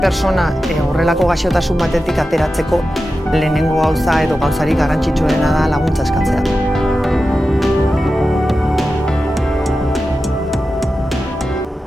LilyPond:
<<
  \new Staff \with { instrumentName = "Soft synth lead" } { \time 4/4 \key e \minor \tempo 4 = 103 e''4 c''2~ c''8 r8 | r4 e''8 fis''8 g''4 g''4 | r4 e''8 fis''8 g''4 g''4 | r4 d''8 e''8 fis''4. e''8~ |
e''2. e'8 fis'8 | }
  \new Staff \with { instrumentName = "Grand piano" } { \time 4/4 \key e \minor << { r2 r8 g''8 e''4 | r1 | r1 | r1 |
r1 | } \\ { <c' e' g'>4 r2 r8 <c' e' g'>16 r16 | <b e' g'>4 r2 r8 <b e' g'>16 r16 | <b e' g'>4 r2 r8 <b e' g'>16 r16 | <a d' fis'>4 r2 r8 <a d' e'>16 r16 |
<c' e' g'>4 r2 r8 <c' e' g'>16 r16 | } >> }
  \new Staff \with { instrumentName = "Synth arpeggio sound" } { \time 4/4 \key e \minor r1 | e'16 b16 r16 e16 e'16 r16 g16 e16 e'16 b16 g16 e16 e'16 b16 g16 r16 | e'16 b16 r16 e16 e'16 r16 g16 e16 e'16 b16 g16 e16 e'16 b16 g16 r16 | d'16 a16 r16 d16 d'16 r16 fis16 d16 d'16 a16 fis16 d16 d'16 a16 fis16 r16 |
e'16 c'16 r16 e16 e'16 r16 g16 e16 e'16 c'16 g16 e16 e'16 c'16 g16 r16 | }
  \new Staff \with { instrumentName = "FM bass" } { \clef bass \time 4/4 \key e \minor c,16 r16 c,16 c,16 r16 c,16 c,16 r16 c,16 r16 c,16 c,16 c,16 r16 c,16 r16 | e,,16 r16 e,,16 e,,16 r16 e,,16 e,,16 r16 e,,16 r16 e,,16 e,,16 e,,16 r16 e,,16 r16 | e,,16 r16 e,,16 e,,16 r16 e,,16 e,,16 r16 e,,16 r16 e,,16 e,,16 e,,16 r16 e,,16 r16 | d,16 r16 d,16 d,16 r16 d,16 d,16 r16 d,16 r16 d,16 d,16 d,16 r16 d,16 r16 |
c,16 r16 c,16 c,16 r16 c,16 c,16 r16 c,16 r16 c,16 c,16 c,16 r16 c,16 r16 | }
  \new DrumStaff \with { instrumentName = "Drums" } \drummode { \time 4/4 bd4 sn4 bd8 bd8 sn4 | bd4 sn4 r8 bd8 sn4 | bd4 sn4 bd4 sn4 | bd4 sn4 r8 bd8 sn4 |
<hh bd>8 hh8 <hh sn>8 hh8 <hh bd>8 <hh bd>8 <hh sn>8 hh8 | }
>>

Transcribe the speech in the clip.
persona e, horrelako gaixotasun batetik ateratzeko lehenengo gauza edo gauzarik garrantzitsuena da laguntza eskatzea.